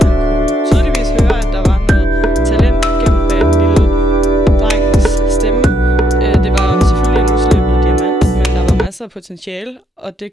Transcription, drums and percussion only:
0, 0, Header, 1, 2, 480
1, 0, Start_track
1, 0, Tempo, 468750
1, 13, Time_signature, 4, 2, 24, 8
1, 9085, End_track
2, 0, Start_track
2, 0, Title_t, "Drums"
2, 11, Note_on_c, 9, 42, 89
2, 12, Note_on_c, 9, 36, 121
2, 113, Note_off_c, 9, 42, 0
2, 115, Note_off_c, 9, 36, 0
2, 492, Note_on_c, 9, 42, 69
2, 595, Note_off_c, 9, 42, 0
2, 731, Note_on_c, 9, 46, 60
2, 733, Note_on_c, 9, 36, 91
2, 834, Note_off_c, 9, 46, 0
2, 835, Note_off_c, 9, 36, 0
2, 970, Note_on_c, 9, 42, 80
2, 972, Note_on_c, 9, 26, 123
2, 1073, Note_off_c, 9, 42, 0
2, 1074, Note_off_c, 9, 26, 0
2, 1214, Note_on_c, 9, 36, 93
2, 1214, Note_on_c, 9, 42, 75
2, 1316, Note_off_c, 9, 36, 0
2, 1317, Note_off_c, 9, 42, 0
2, 1330, Note_on_c, 9, 37, 98
2, 1432, Note_off_c, 9, 37, 0
2, 1454, Note_on_c, 9, 42, 75
2, 1556, Note_off_c, 9, 42, 0
2, 1691, Note_on_c, 9, 36, 95
2, 1692, Note_on_c, 9, 42, 70
2, 1793, Note_off_c, 9, 36, 0
2, 1794, Note_off_c, 9, 42, 0
2, 1933, Note_on_c, 9, 42, 87
2, 1934, Note_on_c, 9, 36, 122
2, 2035, Note_off_c, 9, 42, 0
2, 2036, Note_off_c, 9, 36, 0
2, 2291, Note_on_c, 9, 37, 89
2, 2393, Note_off_c, 9, 37, 0
2, 2415, Note_on_c, 9, 42, 74
2, 2517, Note_off_c, 9, 42, 0
2, 2654, Note_on_c, 9, 36, 95
2, 2756, Note_off_c, 9, 36, 0
2, 2893, Note_on_c, 9, 42, 79
2, 2895, Note_on_c, 9, 26, 125
2, 2995, Note_off_c, 9, 42, 0
2, 2997, Note_off_c, 9, 26, 0
2, 3135, Note_on_c, 9, 36, 93
2, 3136, Note_on_c, 9, 42, 76
2, 3237, Note_off_c, 9, 36, 0
2, 3239, Note_off_c, 9, 42, 0
2, 3376, Note_on_c, 9, 42, 76
2, 3478, Note_off_c, 9, 42, 0
2, 3492, Note_on_c, 9, 37, 84
2, 3595, Note_off_c, 9, 37, 0
2, 3613, Note_on_c, 9, 42, 71
2, 3715, Note_off_c, 9, 42, 0
2, 3855, Note_on_c, 9, 36, 120
2, 3855, Note_on_c, 9, 42, 88
2, 3957, Note_off_c, 9, 36, 0
2, 3957, Note_off_c, 9, 42, 0
2, 4336, Note_on_c, 9, 42, 69
2, 4439, Note_off_c, 9, 42, 0
2, 4574, Note_on_c, 9, 36, 92
2, 4677, Note_off_c, 9, 36, 0
2, 4814, Note_on_c, 9, 42, 78
2, 4816, Note_on_c, 9, 26, 123
2, 4916, Note_off_c, 9, 42, 0
2, 4918, Note_off_c, 9, 26, 0
2, 5055, Note_on_c, 9, 36, 95
2, 5056, Note_on_c, 9, 42, 75
2, 5157, Note_off_c, 9, 36, 0
2, 5159, Note_off_c, 9, 42, 0
2, 5172, Note_on_c, 9, 37, 100
2, 5274, Note_off_c, 9, 37, 0
2, 5294, Note_on_c, 9, 42, 75
2, 5397, Note_off_c, 9, 42, 0
2, 5532, Note_on_c, 9, 42, 70
2, 5635, Note_off_c, 9, 42, 0
2, 5774, Note_on_c, 9, 36, 121
2, 5774, Note_on_c, 9, 42, 84
2, 5876, Note_off_c, 9, 36, 0
2, 5876, Note_off_c, 9, 42, 0
2, 6133, Note_on_c, 9, 37, 89
2, 6235, Note_off_c, 9, 37, 0
2, 6255, Note_on_c, 9, 42, 73
2, 6357, Note_off_c, 9, 42, 0
2, 6493, Note_on_c, 9, 36, 92
2, 6596, Note_off_c, 9, 36, 0
2, 6732, Note_on_c, 9, 42, 83
2, 6734, Note_on_c, 9, 26, 121
2, 6834, Note_off_c, 9, 42, 0
2, 6836, Note_off_c, 9, 26, 0
2, 6973, Note_on_c, 9, 42, 72
2, 6974, Note_on_c, 9, 36, 93
2, 7076, Note_off_c, 9, 36, 0
2, 7076, Note_off_c, 9, 42, 0
2, 7213, Note_on_c, 9, 42, 72
2, 7316, Note_off_c, 9, 42, 0
2, 7329, Note_on_c, 9, 37, 86
2, 7432, Note_off_c, 9, 37, 0
2, 7451, Note_on_c, 9, 42, 72
2, 7554, Note_off_c, 9, 42, 0
2, 7692, Note_on_c, 9, 42, 86
2, 7693, Note_on_c, 9, 36, 123
2, 7795, Note_off_c, 9, 42, 0
2, 7796, Note_off_c, 9, 36, 0
2, 8173, Note_on_c, 9, 42, 73
2, 8276, Note_off_c, 9, 42, 0
2, 8410, Note_on_c, 9, 46, 64
2, 8412, Note_on_c, 9, 36, 93
2, 8512, Note_off_c, 9, 46, 0
2, 8515, Note_off_c, 9, 36, 0
2, 8650, Note_on_c, 9, 42, 78
2, 8652, Note_on_c, 9, 26, 124
2, 8753, Note_off_c, 9, 42, 0
2, 8754, Note_off_c, 9, 26, 0
2, 8893, Note_on_c, 9, 36, 93
2, 8893, Note_on_c, 9, 42, 77
2, 8995, Note_off_c, 9, 36, 0
2, 8995, Note_off_c, 9, 42, 0
2, 9008, Note_on_c, 9, 37, 99
2, 9085, Note_off_c, 9, 37, 0
2, 9085, End_track
0, 0, End_of_file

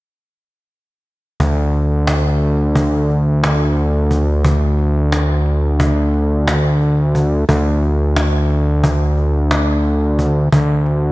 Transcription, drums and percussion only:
0, 0, Header, 1, 2, 480
1, 0, Start_track
1, 0, Tempo, 676437
1, 995, Time_signature, 9, 3, 24, 8
1, 7884, End_track
2, 0, Start_track
2, 0, Title_t, "Cajon"
2, 994, Note_on_c, 9, 36, 79
2, 1065, Note_off_c, 9, 36, 0
2, 1234, Note_on_c, 9, 38, 25
2, 1305, Note_off_c, 9, 38, 0
2, 1472, Note_on_c, 9, 38, 72
2, 1543, Note_off_c, 9, 38, 0
2, 1717, Note_on_c, 9, 38, 25
2, 1788, Note_off_c, 9, 38, 0
2, 1955, Note_on_c, 9, 36, 77
2, 2026, Note_off_c, 9, 36, 0
2, 2198, Note_on_c, 9, 38, 25
2, 2269, Note_off_c, 9, 38, 0
2, 2438, Note_on_c, 9, 38, 77
2, 2509, Note_off_c, 9, 38, 0
2, 2676, Note_on_c, 9, 38, 27
2, 2747, Note_off_c, 9, 38, 0
2, 2915, Note_on_c, 9, 36, 49
2, 2986, Note_off_c, 9, 36, 0
2, 3155, Note_on_c, 9, 36, 82
2, 3225, Note_off_c, 9, 36, 0
2, 3399, Note_on_c, 9, 38, 24
2, 3470, Note_off_c, 9, 38, 0
2, 3636, Note_on_c, 9, 38, 78
2, 3707, Note_off_c, 9, 38, 0
2, 3875, Note_on_c, 9, 38, 22
2, 3946, Note_off_c, 9, 38, 0
2, 4114, Note_on_c, 9, 36, 84
2, 4185, Note_off_c, 9, 36, 0
2, 4356, Note_on_c, 9, 38, 22
2, 4427, Note_off_c, 9, 38, 0
2, 4595, Note_on_c, 9, 38, 82
2, 4666, Note_off_c, 9, 38, 0
2, 4836, Note_on_c, 9, 38, 27
2, 4907, Note_off_c, 9, 38, 0
2, 5073, Note_on_c, 9, 36, 50
2, 5144, Note_off_c, 9, 36, 0
2, 5313, Note_on_c, 9, 36, 84
2, 5384, Note_off_c, 9, 36, 0
2, 5555, Note_on_c, 9, 38, 25
2, 5626, Note_off_c, 9, 38, 0
2, 5794, Note_on_c, 9, 38, 78
2, 5865, Note_off_c, 9, 38, 0
2, 6034, Note_on_c, 9, 38, 25
2, 6105, Note_off_c, 9, 38, 0
2, 6270, Note_on_c, 9, 36, 82
2, 6341, Note_off_c, 9, 36, 0
2, 6511, Note_on_c, 9, 38, 27
2, 6582, Note_off_c, 9, 38, 0
2, 6748, Note_on_c, 9, 38, 79
2, 6819, Note_off_c, 9, 38, 0
2, 6989, Note_on_c, 9, 38, 28
2, 7060, Note_off_c, 9, 38, 0
2, 7229, Note_on_c, 9, 36, 54
2, 7300, Note_off_c, 9, 36, 0
2, 7468, Note_on_c, 9, 36, 88
2, 7539, Note_off_c, 9, 36, 0
2, 7708, Note_on_c, 9, 38, 25
2, 7779, Note_off_c, 9, 38, 0
2, 7884, End_track
0, 0, End_of_file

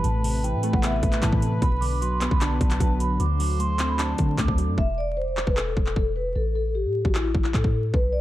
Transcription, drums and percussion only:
0, 0, Header, 1, 2, 480
1, 0, Start_track
1, 0, Tempo, 394737
1, 51, Time_signature, 4, 2, 24, 8
1, 9975, End_track
2, 0, Start_track
2, 0, Title_t, "Drums"
2, 50, Note_on_c, 9, 42, 70
2, 172, Note_off_c, 9, 42, 0
2, 294, Note_on_c, 9, 46, 88
2, 416, Note_off_c, 9, 46, 0
2, 538, Note_on_c, 9, 42, 73
2, 659, Note_off_c, 9, 42, 0
2, 767, Note_on_c, 9, 42, 84
2, 888, Note_off_c, 9, 42, 0
2, 892, Note_on_c, 9, 36, 97
2, 1012, Note_on_c, 9, 39, 118
2, 1013, Note_off_c, 9, 36, 0
2, 1013, Note_on_c, 9, 42, 91
2, 1133, Note_off_c, 9, 39, 0
2, 1135, Note_off_c, 9, 42, 0
2, 1251, Note_on_c, 9, 36, 100
2, 1251, Note_on_c, 9, 42, 76
2, 1370, Note_off_c, 9, 42, 0
2, 1370, Note_on_c, 9, 39, 70
2, 1370, Note_on_c, 9, 42, 47
2, 1373, Note_off_c, 9, 36, 0
2, 1490, Note_on_c, 9, 36, 96
2, 1491, Note_off_c, 9, 39, 0
2, 1491, Note_on_c, 9, 39, 101
2, 1492, Note_off_c, 9, 42, 0
2, 1492, Note_on_c, 9, 42, 88
2, 1611, Note_off_c, 9, 36, 0
2, 1611, Note_on_c, 9, 36, 96
2, 1612, Note_off_c, 9, 39, 0
2, 1614, Note_off_c, 9, 42, 0
2, 1731, Note_on_c, 9, 42, 78
2, 1733, Note_off_c, 9, 36, 0
2, 1853, Note_off_c, 9, 42, 0
2, 1971, Note_on_c, 9, 36, 106
2, 1971, Note_on_c, 9, 42, 68
2, 2092, Note_off_c, 9, 36, 0
2, 2092, Note_off_c, 9, 42, 0
2, 2214, Note_on_c, 9, 46, 83
2, 2336, Note_off_c, 9, 46, 0
2, 2458, Note_on_c, 9, 42, 74
2, 2579, Note_off_c, 9, 42, 0
2, 2686, Note_on_c, 9, 42, 86
2, 2691, Note_on_c, 9, 39, 101
2, 2808, Note_off_c, 9, 42, 0
2, 2812, Note_off_c, 9, 39, 0
2, 2812, Note_on_c, 9, 36, 101
2, 2932, Note_on_c, 9, 39, 115
2, 2933, Note_off_c, 9, 36, 0
2, 2933, Note_on_c, 9, 42, 93
2, 3053, Note_off_c, 9, 39, 0
2, 3055, Note_off_c, 9, 42, 0
2, 3171, Note_on_c, 9, 36, 98
2, 3171, Note_on_c, 9, 42, 76
2, 3291, Note_off_c, 9, 42, 0
2, 3291, Note_on_c, 9, 39, 71
2, 3291, Note_on_c, 9, 42, 48
2, 3293, Note_off_c, 9, 36, 0
2, 3410, Note_on_c, 9, 36, 92
2, 3412, Note_off_c, 9, 39, 0
2, 3412, Note_off_c, 9, 42, 0
2, 3412, Note_on_c, 9, 42, 90
2, 3531, Note_off_c, 9, 36, 0
2, 3533, Note_off_c, 9, 42, 0
2, 3652, Note_on_c, 9, 42, 79
2, 3773, Note_off_c, 9, 42, 0
2, 3891, Note_on_c, 9, 42, 69
2, 4012, Note_off_c, 9, 42, 0
2, 4134, Note_on_c, 9, 46, 87
2, 4256, Note_off_c, 9, 46, 0
2, 4377, Note_on_c, 9, 42, 74
2, 4499, Note_off_c, 9, 42, 0
2, 4606, Note_on_c, 9, 42, 85
2, 4610, Note_on_c, 9, 39, 102
2, 4727, Note_off_c, 9, 42, 0
2, 4732, Note_off_c, 9, 39, 0
2, 4851, Note_on_c, 9, 39, 119
2, 4853, Note_on_c, 9, 42, 92
2, 4973, Note_off_c, 9, 39, 0
2, 4974, Note_off_c, 9, 42, 0
2, 5085, Note_on_c, 9, 42, 78
2, 5091, Note_on_c, 9, 36, 97
2, 5207, Note_off_c, 9, 42, 0
2, 5213, Note_off_c, 9, 36, 0
2, 5329, Note_on_c, 9, 36, 94
2, 5330, Note_on_c, 9, 39, 101
2, 5331, Note_on_c, 9, 42, 91
2, 5451, Note_off_c, 9, 36, 0
2, 5451, Note_on_c, 9, 36, 93
2, 5452, Note_off_c, 9, 39, 0
2, 5453, Note_off_c, 9, 42, 0
2, 5571, Note_on_c, 9, 42, 78
2, 5573, Note_off_c, 9, 36, 0
2, 5693, Note_off_c, 9, 42, 0
2, 5810, Note_on_c, 9, 36, 108
2, 5932, Note_off_c, 9, 36, 0
2, 6531, Note_on_c, 9, 39, 98
2, 6652, Note_on_c, 9, 36, 97
2, 6653, Note_off_c, 9, 39, 0
2, 6772, Note_on_c, 9, 39, 114
2, 6774, Note_off_c, 9, 36, 0
2, 6894, Note_off_c, 9, 39, 0
2, 7012, Note_on_c, 9, 36, 95
2, 7131, Note_on_c, 9, 39, 69
2, 7133, Note_off_c, 9, 36, 0
2, 7250, Note_on_c, 9, 36, 91
2, 7253, Note_off_c, 9, 39, 0
2, 7372, Note_off_c, 9, 36, 0
2, 8572, Note_on_c, 9, 36, 98
2, 8692, Note_on_c, 9, 39, 118
2, 8694, Note_off_c, 9, 36, 0
2, 8813, Note_off_c, 9, 39, 0
2, 8932, Note_on_c, 9, 36, 94
2, 9051, Note_on_c, 9, 39, 67
2, 9053, Note_off_c, 9, 36, 0
2, 9170, Note_on_c, 9, 36, 88
2, 9171, Note_off_c, 9, 39, 0
2, 9171, Note_on_c, 9, 39, 99
2, 9291, Note_off_c, 9, 36, 0
2, 9292, Note_off_c, 9, 39, 0
2, 9292, Note_on_c, 9, 36, 96
2, 9413, Note_off_c, 9, 36, 0
2, 9651, Note_on_c, 9, 36, 111
2, 9773, Note_off_c, 9, 36, 0
2, 9975, End_track
0, 0, End_of_file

